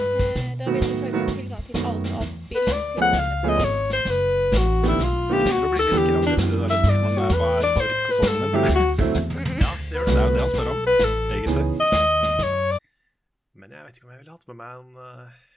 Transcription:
0.00 0.34 G2 medium
0.00 0.38 B4 medium
0.19 kick medium
0.19 snare soft
0.35 0.81 B2 medium
0.35 brush sweep soft
0.35 kick soft
0.35 snare soft
0.66 1.10 D#3 medium
0.66 1.10 F#3 medium
0.66 1.10 A3 medium
0.66 1.10 B3 medium
0.66 1.10 F#4 medium
0.81 1.27 A2 medium
0.81 kick soft
0.81 snare medium
0.81 hi-hat pedal medium
1.13 1.27 D#3 medium
1.13 1.27 F#3 medium
1.13 1.27 A3 medium
1.13 1.28 B3 medium
1.13 1.28 F#4 medium
1.28 1.57 G2 medium
1.28 brush sweep soft
1.28 kick soft
1.28 snare soft
1.58 muted upright bass stroke soft
1.74 2.20 F#2 medium
1.74 2.21 D#3 medium
1.74 2.21 F#3 medium
1.74 2.21 A3 soft
1.74 2.21 B3 medium
1.74 2.22 F#4 medium
1.74 kick soft
1.74 snare medium
1.74 hi-hat pedal medium
2.04 snare soft
2.20 2.49 E2 medium
2.20 brush sweep soft
2.20 kick soft
2.20 snare soft
2.51 muted upright bass stroke soft
2.55 2.74 B4 medium
2.66 3.12 D2 medium
2.66 kick soft
2.66 snare medium
2.66 hi-hat pedal medium
2.72 3.00 D5 medium
2.97 3.12 F3 medium
2.97 3.12 A3 medium
2.97 3.12 B3 medium
2.97 3.12 C#4 medium
2.97 3.12 G#4 medium
3.02 3.20 F#5 loud
3.13 3.58 C#2 medium
3.13 brush sweep soft
3.13 kick soft
3.13 snare soft
3.19 3.51 F5 loud
3.43 3.58 F3 medium
3.43 3.58 A3 medium
3.43 3.58 B3 medium
3.43 3.59 C#4 medium
3.43 3.59 G#4 medium
3.49 3.66 D#5 loud
3.59 4.05 G#1 medium
3.59 kick soft
3.59 snare medium
3.59 hi-hat pedal medium
3.65 3.93 C#5 medium
3.90 4.11 C5 loud
3.90 snare soft
4.05 4.51 F#1 medium
4.05 brush sweep soft
4.05 kick soft
4.05 snare soft
4.10 4.59 B4 medium
4.52 4.97 A1 medium
4.52 kick soft
4.52 snare medium
4.52 hi-hat pedal medium
4.57 4.85 F#4 medium
4.83 4.97 D#3 medium
4.83 4.97 A3 medium
4.83 4.98 B3 medium
4.83 4.98 D4 medium
4.83 4.98 G4 medium
4.83 snare soft
4.89 5.05 E4 medium
4.99 5.44 B1 medium
4.99 brush sweep medium
4.99 kick soft
4.99 snare soft
5.03 5.34 F4 medium
5.29 5.44 D#3 medium
5.29 5.44 A3 medium
5.29 5.44 B3 medium
5.29 5.44 D4 medium
5.29 5.44 F4 medium
5.29 5.53 G4 loud
5.45 5.90 D2 medium
5.45 kick soft
5.45 snare medium
5.45 hi-hat pedal medium
5.51 5.79 F#4 medium
5.76 5.99 A4 loud
5.76 snare soft
5.91 6.36 E2 medium
5.91 7.20 D3 medium
5.91 7.20 E3 medium
5.91 7.21 B3 medium
5.91 7.21 D4 medium
5.91 7.21 G4 medium
5.91 brush sweep soft
5.91 kick soft
5.91 snare soft
5.98 6.25 G4 medium
6.22 snare soft
6.26 6.34 D4 medium
6.37 6.82 F#2 medium
6.37 kick soft
6.37 snare medium
6.37 hi-hat pedal medium
6.68 6.91 E5 loud
6.68 snare soft
6.83 7.28 G2 medium
6.83 brush sweep medium
6.83 kick soft
6.83 snare soft
6.89 7.20 D5 loud
7.18 7.36 F#4 medium
7.29 7.75 E2 medium
7.29 kick soft
7.29 snare medium
7.29 hi-hat pedal medium
7.34 7.62 B4 medium
7.60 7.82 D5 loud
7.60 snare soft
7.76 8.21 A2 medium
7.76 brush sweep soft
7.76 kick soft
7.76 snare soft
7.80 8.12 C5 loud
8.11 8.29 B4 medium
8.22 8.67 G2 loud
8.22 kick soft
8.22 snare medium
8.22 hi-hat pedal medium
8.28 8.57 A4 medium
8.53 8.67 D3 medium
8.53 8.67 F#3 medium
8.53 8.67 A3 medium
8.53 8.67 C4 medium
8.53 8.68 E4 medium
8.53 8.70 G4 medium
8.68 9.13 D2 medium
8.68 brush sweep medium
8.68 kick soft
8.68 snare soft
8.75 8.91 F#4 medium
8.99 9.13 D3 medium
8.99 9.14 F#3 medium
8.99 9.14 A3 medium
8.99 9.14 C4 medium
8.99 9.14 E4 medium
8.99 kick medium
9.14 9.60 E2 loud
9.14 hi-hat pedal medium
9.14 mid tom soft
9.30 mid tom medium
9.45 mid tom medium
9.61 10.06 D2 medium
9.61 brush sweep soft
9.61 kick medium
9.61 snare soft
9.61 crash medium
9.95 10.60 B4 medium
10.06 10.52 C2 medium
10.06 10.35 D3 medium
10.06 10.35 G3 medium
10.06 10.35 A3 medium
10.06 10.35 B3 medium
10.06 10.35 F#4 medium
10.06 kick soft
10.06 snare medium
10.06 hi-hat pedal medium
10.38 snare soft
10.54 10.99 B1 medium
10.54 brush sweep soft
10.54 kick soft
10.54 snare soft
10.58 10.86 A4 medium
10.87 11.06 B4 loud
10.99 11.44 A1 medium
10.99 kick soft
10.99 snare medium
10.99 hi-hat pedal medium
11.04 11.48 A4 medium
11.46 11.74 C#2 medium
11.46 11.74 E3 medium
11.46 11.74 B3 medium
11.46 11.74 C#4 medium
11.46 11.74 D#4 medium
11.46 11.74 G#4 medium
11.46 brush sweep soft
11.46 kick soft
11.46 snare soft
11.80 12.45 D#5 loud
11.92 12.37 D#2 medium
11.92 kick soft
11.92 snare medium
11.92 hi-hat pedal medium
12.23 snare soft
12.38 12.79 F#2 medium
12.38 brush sweep soft
12.38 kick soft
12.38 snare soft
12.43 12.73 C#5 medium
12.71 12.79 D5 loud

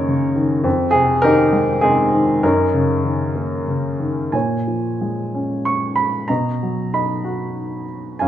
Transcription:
0.00 0.62 F#2 medium
0.00 0.08 C#3 soft
0.00 0.34 D#3 medium
0.00 0.63 A#3 soft
0.00 0.33 C#4 medium
0.00 0.33 D#4 medium
0.00 0.68 A#4 medium
0.00 0.68 C#5 medium
0.08 0.64 C#3 soft
0.36 0.64 D#3 medium
0.64 2.39 F2 medium
0.91 1.23 G#4 medium
0.95 1.82 C3 medium
1.22 2.12 D#3 medium
1.22 1.82 D#4 medium
1.22 2.10 G4 medium
1.22 1.78 A#4 loud
1.53 2.41 G#3 medium
1.81 2.42 C3 soft
1.81 2.40 C4 medium
1.81 2.40 D#4 medium
1.81 2.45 G#4 medium
2.14 2.43 D#3 medium
2.43 4.29 F#2 medium
2.43 3.64 C#4 medium
2.43 3.64 D#4 medium
2.43 3.63 A#4 medium
2.74 3.66 C#3 soft
3.04 3.98 D#3 soft
3.35 4.30 A#3 soft
3.68 4.32 C#3 soft
4.00 4.33 D#3 soft
4.32 6.25 A#2 soft
4.32 5.63 C#5 soft
4.32 5.69 G#5 medium
4.68 5.94 F3 soft
5.01 6.26 G#3 soft
5.35 6.27 C#4 soft
5.65 5.98 C#6 medium
5.96 6.29 B5 medium
6.28 8.17 B2 soft
6.28 6.93 D#5 soft
6.28 6.88 A#5 medium
6.63 7.86 F#3 soft
6.93 8.17 D#4 soft
6.93 7.85 D#5 soft
6.93 7.85 B5 medium
7.24 8.18 F#4 soft
8.19 8.28 F#2 medium
8.19 8.28 F5 soft
8.19 8.28 G#5 medium

